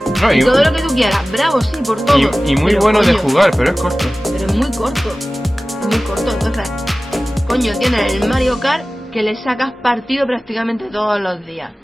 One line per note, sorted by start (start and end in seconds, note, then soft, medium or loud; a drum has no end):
0.00 0.61 F3 medium
0.00 0.61 G#3 medium
0.00 0.65 C4 medium
0.00 2.35 G#4 medium
0.00 4.45 C5 medium
0.00 1.25 D#5 medium
0.00 8.33 C6 medium
0.06 0.28 D#1 medium
0.06 0.19 G#3 medium
0.06 0.19 F4 medium
0.06 0.19 C5 medium
0.06 closed hi-hat soft
0.06 shaker soft
0.17 kick loud
0.17 clap loud
0.17 closed hi-hat medium
0.17 shaker soft
0.30 0.52 F1 medium
0.30 0.43 G#3 loud
0.30 0.43 F4 medium
0.30 0.43 C5 loud
0.30 closed hi-hat soft
0.30 shaker soft
0.41 open hi-hat loud
0.41 shaker medium
0.54 0.63 F1 loud
0.54 closed hi-hat soft
0.54 shaker soft
0.65 1.11 A#1 medium
0.65 8.29 C#3 medium
0.65 8.29 A#3 medium
0.65 0.80 A#3 medium
0.65 0.80 C#4 medium
0.65 0.80 C5 medium
0.65 kick loud
0.65 closed hi-hat medium
0.65 shaker soft
0.78 finger snap medium
0.78 open hi-hat medium
0.78 shaker soft
0.89 open hi-hat loud
0.89 shaker medium
1.02 closed hi-hat soft
1.02 shaker soft
1.13 kick loud
1.13 clap loud
1.13 closed hi-hat medium
1.13 shaker soft
1.22 8.33 A#4 medium
1.22 closed hi-hat soft
1.27 shaker soft
1.37 open hi-hat loud
1.37 shaker medium
1.50 closed hi-hat soft
1.50 shaker soft
1.60 8.33 F5 medium
1.60 kick loud
1.60 closed hi-hat medium
1.60 shaker soft
1.74 finger snap medium
1.74 closed hi-hat medium
1.74 shaker soft
1.85 open hi-hat loud
1.85 shaker medium
1.98 2.30 A#3 medium
1.98 2.30 C#4 medium
1.98 2.30 C5 medium
1.98 closed hi-hat soft
1.98 shaker soft
2.09 2.31 A#1 medium
2.09 kick loud
2.09 clap loud
2.09 closed hi-hat medium
2.09 shaker soft
2.22 closed hi-hat soft
2.22 shaker soft
2.33 2.55 A#1 medium
2.33 2.54 A#3 medium
2.33 2.54 C#4 medium
2.33 2.54 C5 medium
2.33 open hi-hat loud
2.33 shaker medium
2.46 closed hi-hat soft
2.46 shaker soft
2.57 3.03 A#1 loud
2.57 2.72 A#3 medium
2.57 2.72 C#4 medium
2.57 2.72 C5 medium
2.57 kick loud
2.57 closed hi-hat medium
2.57 shaker soft
2.70 finger snap medium
2.70 closed hi-hat medium
2.70 shaker soft
2.81 open hi-hat loud
2.81 shaker medium
2.94 closed hi-hat soft
2.94 shaker soft
3.05 kick loud
3.05 clap loud
3.05 closed hi-hat medium
3.05 shaker soft
3.18 closed hi-hat soft
3.18 shaker soft
3.29 clap soft
3.29 open hi-hat loud
3.29 shaker medium
3.42 closed hi-hat soft
3.42 shaker soft
3.53 3.64 A#1 loud
3.53 kick loud
3.53 closed hi-hat medium
3.53 shaker soft
3.66 3.99 C#2 medium
3.66 finger snap medium
3.66 closed hi-hat medium
3.66 shaker soft
3.77 3.88 A#3 medium
3.77 3.88 C#4 medium
3.77 3.88 C5 medium
3.77 open hi-hat loud
3.77 shaker medium
3.90 4.13 A#3 medium
3.90 4.13 C#4 medium
3.90 4.13 C5 medium
3.90 closed hi-hat soft
3.90 shaker soft
4.01 4.23 A#1 medium
4.01 kick loud
4.01 clap loud
4.01 closed hi-hat medium
4.01 shaker soft
4.14 closed hi-hat soft
4.14 shaker soft
4.25 4.47 A#1 loud
4.25 open hi-hat loud
4.25 shaker medium
4.38 closed hi-hat soft
4.38 shaker soft
4.49 4.95 A#1 loud
4.49 4.64 A#3 medium
4.49 8.29 C#4 medium
4.49 4.64 C#4 medium
4.49 4.64 C5 medium
4.49 kick loud
4.49 closed hi-hat medium
4.49 shaker soft
4.62 finger snap medium
4.62 open hi-hat medium
4.62 shaker soft
4.73 open hi-hat loud
4.73 shaker medium
4.86 closed hi-hat soft
4.86 shaker soft
4.97 kick loud
4.97 clap loud
4.97 closed hi-hat medium
4.97 shaker soft
5.10 closed hi-hat medium
5.10 shaker soft
5.21 open hi-hat loud
5.21 shaker medium
5.34 closed hi-hat soft
5.34 shaker soft
5.45 kick loud
5.45 closed hi-hat medium
5.45 shaker soft
5.58 finger snap medium
5.58 closed hi-hat medium
5.58 shaker soft
5.69 open hi-hat loud
5.69 shaker medium
5.82 6.14 A#3 medium
5.82 6.14 C#4 medium
5.82 6.14 C5 medium
5.82 closed hi-hat soft
5.82 shaker soft
5.93 6.15 A#1 medium
5.93 kick loud
5.93 clap loud
5.93 closed hi-hat medium
5.93 shaker soft
6.06 closed hi-hat medium
6.06 shaker soft
6.17 6.39 A#1 loud
6.17 6.38 A#3 medium
6.17 6.38 C#4 medium
6.17 6.38 C5 medium
6.17 open hi-hat loud
6.17 shaker medium
6.30 closed hi-hat soft
6.30 shaker soft
6.41 6.87 A#1 medium
6.41 6.56 A#3 medium
6.41 6.56 C#4 medium
6.41 6.56 C5 medium
6.41 kick loud
6.41 closed hi-hat medium
6.41 shaker soft
6.54 finger snap medium
6.54 closed hi-hat medium
6.54 shaker soft
6.65 open hi-hat loud
6.65 shaker medium
6.78 closed hi-hat soft
6.78 shaker soft
6.89 kick loud
6.89 clap loud
6.89 closed hi-hat medium
6.89 shaker soft
7.02 closed hi-hat medium
7.02 shaker soft
7.13 7.48 A#1 loud
7.13 clap soft
7.13 open hi-hat loud
7.13 shaker medium
7.26 closed hi-hat soft
7.26 shaker soft
7.37 kick loud
7.37 open hi-hat medium
7.37 shaker soft
7.50 7.72 A#1 loud
7.50 finger snap medium
7.50 closed hi-hat medium
7.50 shaker soft
7.61 open hi-hat loud
7.61 shaker medium
7.74 7.87 A#3 medium
7.74 7.87 C#4 medium
7.74 7.87 C5 medium
7.74 closed hi-hat soft
7.74 shaker soft
7.85 kick loud
7.85 clap loud
7.85 closed hi-hat medium
7.85 shaker soft
7.98 8.20 A#1 loud
7.98 8.11 A#3 loud
7.98 8.11 C#4 medium
7.98 8.11 C5 loud
7.98 closed hi-hat medium
7.98 shaker soft
8.09 open hi-hat loud
8.09 shaker medium
8.22 8.31 A#1 loud
8.22 closed hi-hat soft
8.22 shaker soft
8.33 8.55 F1 loud
8.33 8.55 F3 medium
8.33 8.51 G#3 medium
8.33 8.55 C4 medium
8.33 10.21 C4 medium
8.33 8.51 F4 medium
8.33 8.55 G#4 medium
8.33 8.51 C5 medium
8.33 8.55 F5 medium
8.33 kick loud
8.33 crash medium
8.41 10.21 G#4 medium
8.48 10.21 F5 medium
8.55 10.21 C6 medium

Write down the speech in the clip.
No, y, y- todo lo que tú quieras, bravo, sí, por todo. Y, y muy Pero, bueno de jugar, pero es corto. Pero es muy corto. Es muy corto. Entonces, coño, tienes el Mario Kart que le sacas partido prácticamente todos los días.